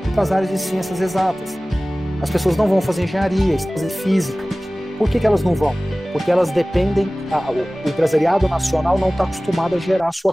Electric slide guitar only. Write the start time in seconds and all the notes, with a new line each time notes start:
0.08 F4
0.24 A4
0.37 D5
0.65 F#4
3.41 A5
3.53 G5
3.69 E5
3.83 D5
3.98 B4
4.11 A4
4.24 G4
5.92 B4
6.05 D5
6.20 G5
6.35 A5
6.48 G5
7.59 C5
7.76 D5
8.03 E5
8.18 G5
8.34 A5
8.43 G5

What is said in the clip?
para as áreas de ciências exatas. As pessoas não vão fazer engenharia, fazer física. Por que, que elas não vão? porque elas dependem, a, o, o empresariado nacional não está acostumado a gerar a sua